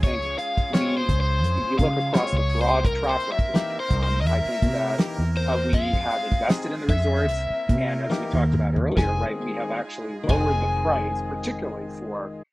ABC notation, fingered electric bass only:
X:1
M:4/4
L:1/16
Q:"Swing 16ths" 1/4=80
K:Fm
V:1 name="Fingered electric bass" clef=bass
D,,2 z4 D,,2 F,, z D,2 z D,,3 | C,,2 z4 C,,2 =E,, z C,2 z E,,3 | F,,2 z4 F,,2 C,, z C,2 z ^D,,3 | F,,, z4 z F,,,8- F,,,2 |]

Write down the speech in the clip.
think we, if you look across the broad track record, um, I think that uh, we have invested in the resorts. And as we talked about earlier, right, we have actually lowered the price, particularly for,